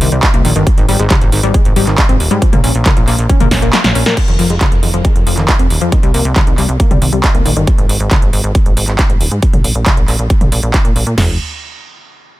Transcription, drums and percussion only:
0.01 open hi-hat loud
0.12 closed hi-hat soft
0.23 kick loud
0.23 clap loud
0.23 closed hi-hat medium
0.34 closed hi-hat soft
0.45 open hi-hat medium
0.56 closed hi-hat soft
0.67 kick loud
0.67 closed hi-hat medium
0.78 closed hi-hat soft
0.89 open hi-hat loud
1.00 closed hi-hat soft
1.10 kick loud
1.10 clap loud
1.10 closed hi-hat medium
1.10 mid tom medium
1.21 closed hi-hat soft
1.32 open hi-hat medium
1.43 closed hi-hat soft
1.54 kick loud
1.54 closed hi-hat medium
1.65 closed hi-hat soft
1.76 open hi-hat loud
1.87 clap soft
1.87 closed hi-hat soft
1.98 kick loud
1.98 clap loud
1.98 closed hi-hat medium
2.09 closed hi-hat soft
2.20 open hi-hat medium
2.31 closed hi-hat soft
2.42 kick loud
2.42 closed hi-hat medium
2.53 closed hi-hat soft
2.53 mid tom medium
2.64 open hi-hat loud
2.75 closed hi-hat soft
2.86 kick loud
2.86 clap loud
2.86 closed hi-hat medium
2.86 mid tom medium
2.97 closed hi-hat soft
3.08 clap soft
3.08 open hi-hat medium
3.19 closed hi-hat soft
3.29 kick loud
3.29 closed hi-hat medium
3.40 closed hi-hat soft
3.40 mid tom medium
3.51 kick medium
3.51 snare medium
3.51 open hi-hat loud
3.62 closed hi-hat soft
3.73 snare medium
3.73 clap loud
3.73 closed hi-hat medium
3.84 snare medium
3.84 closed hi-hat soft
3.95 open hi-hat medium
4.06 snare medium
4.17 kick loud
4.17 closed hi-hat medium
4.17 crash loud
4.28 closed hi-hat soft
4.39 open hi-hat loud
4.50 closed hi-hat soft
4.61 kick loud
4.61 clap loud
4.61 closed hi-hat medium
4.61 mid tom medium
4.72 closed hi-hat soft
4.83 open hi-hat medium
4.94 closed hi-hat soft
5.05 kick loud
5.05 closed hi-hat medium
5.16 closed hi-hat soft
5.27 open hi-hat loud
5.38 clap soft
5.38 closed hi-hat soft
5.48 kick loud
5.48 clap loud
5.48 closed hi-hat medium
5.59 closed hi-hat soft
5.70 open hi-hat medium
5.81 closed hi-hat soft
5.92 kick loud
5.92 closed hi-hat medium
6.03 closed hi-hat soft
6.14 open hi-hat loud
6.25 closed hi-hat soft
6.36 kick loud
6.36 clap loud
6.36 closed hi-hat medium
6.36 mid tom medium
6.47 closed hi-hat soft
6.58 clap soft
6.58 open hi-hat medium
6.69 closed hi-hat soft
6.80 kick loud
6.80 closed hi-hat medium
6.91 closed hi-hat soft
6.91 mid tom medium
7.02 open hi-hat loud
7.13 closed hi-hat soft
7.24 kick loud
7.24 clap loud
7.24 closed hi-hat medium
7.35 closed hi-hat soft
7.46 open hi-hat loud
7.57 closed hi-hat soft
7.67 kick loud
7.67 closed hi-hat medium
7.78 closed hi-hat soft
7.89 open hi-hat loud
8.00 closed hi-hat soft
8.11 kick loud
8.11 clap loud
8.11 closed hi-hat medium
8.11 mid tom medium
8.22 closed hi-hat soft
8.33 open hi-hat medium
8.44 closed hi-hat soft
8.55 kick loud
8.55 closed hi-hat medium
8.66 closed hi-hat soft
8.77 open hi-hat loud
8.88 clap soft
8.88 closed hi-hat soft
8.99 kick loud
8.99 clap loud
8.99 closed hi-hat medium
9.10 closed hi-hat soft
9.21 open hi-hat loud
9.32 closed hi-hat soft
9.42 kick loud
9.42 closed hi-hat medium
9.53 closed hi-hat soft
9.53 mid tom medium
9.64 open hi-hat loud
9.75 closed hi-hat soft
9.86 kick loud
9.86 clap loud
9.86 closed hi-hat medium
9.86 mid tom medium
9.97 closed hi-hat soft
10.08 clap soft
10.08 open hi-hat medium
10.19 closed hi-hat soft
10.30 kick loud
10.30 closed hi-hat medium
10.41 closed hi-hat soft
10.41 mid tom medium
10.52 open hi-hat loud
10.63 closed hi-hat soft
10.74 kick loud
10.74 clap loud
10.74 closed hi-hat medium
10.85 closed hi-hat soft
10.96 open hi-hat loud
11.07 closed hi-hat soft
11.18 snare loud
11.18 floor tom loud
11.18 crash medium

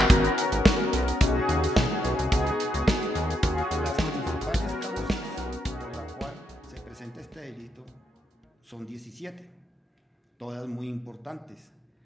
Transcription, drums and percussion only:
0.10 kick loud
0.10 closed hi-hat medium
0.24 closed hi-hat soft
0.38 closed hi-hat medium
0.52 closed hi-hat medium
0.65 kick loud
0.65 snare loud
0.93 closed hi-hat medium
1.08 closed hi-hat medium
1.21 kick loud
1.21 closed hi-hat medium
1.49 closed hi-hat medium
1.64 closed hi-hat medium
1.76 kick loud
1.76 snare loud
2.05 closed hi-hat medium
2.19 closed hi-hat medium
2.32 kick loud
2.32 closed hi-hat medium
2.46 closed hi-hat soft
2.60 closed hi-hat medium
2.74 closed hi-hat medium
2.88 kick loud
2.88 snare loud
3.03 closed hi-hat soft
3.15 closed hi-hat medium
3.30 closed hi-hat medium
3.43 kick loud
3.43 closed hi-hat medium
3.58 closed hi-hat soft
3.71 closed hi-hat medium
3.86 closed hi-hat medium
3.99 kick loud
3.99 snare loud
4.14 closed hi-hat soft
4.27 closed hi-hat medium
4.41 closed hi-hat medium
4.54 kick loud
4.54 closed hi-hat medium
4.69 closed hi-hat soft
4.82 closed hi-hat medium
4.96 closed hi-hat medium
5.10 kick loud
5.10 snare loud
5.25 closed hi-hat soft
5.37 closed hi-hat medium
5.53 closed hi-hat medium
5.65 kick loud
5.65 closed hi-hat medium
5.81 closed hi-hat soft
5.94 closed hi-hat medium
6.08 closed hi-hat medium
6.21 kick loud
6.21 snare loud
6.36 closed hi-hat soft
6.49 closed hi-hat medium
6.64 closed hi-hat medium
6.77 kick loud
6.77 closed hi-hat medium
7.05 closed hi-hat medium
7.19 closed hi-hat medium
7.32 kick loud
7.32 snare loud
7.47 closed hi-hat soft
7.60 closed hi-hat medium
7.75 closed hi-hat medium
7.88 kick loud
7.88 closed hi-hat medium
8.16 closed hi-hat medium
8.31 closed hi-hat medium
8.43 kick loud
8.43 high tom medium
8.58 mid tom medium
8.71 mid tom medium
8.86 floor tom medium

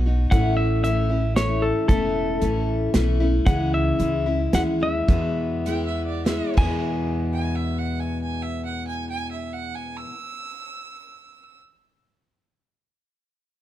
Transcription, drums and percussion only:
0.32 kick loud
0.32 closed hi-hat medium
0.84 closed hi-hat medium
1.36 snare medium
1.36 closed hi-hat medium
1.89 kick loud
1.89 closed hi-hat medium
2.42 closed hi-hat medium
2.94 snare medium
2.94 closed hi-hat medium
3.46 kick loud
3.46 closed hi-hat medium
4.00 closed hi-hat medium
4.53 snare medium
4.53 closed hi-hat medium
5.08 kick medium
5.08 closed hi-hat medium
5.66 closed hi-hat soft
6.26 snare medium
6.26 closed hi-hat medium
6.57 kick medium
6.57 crash medium

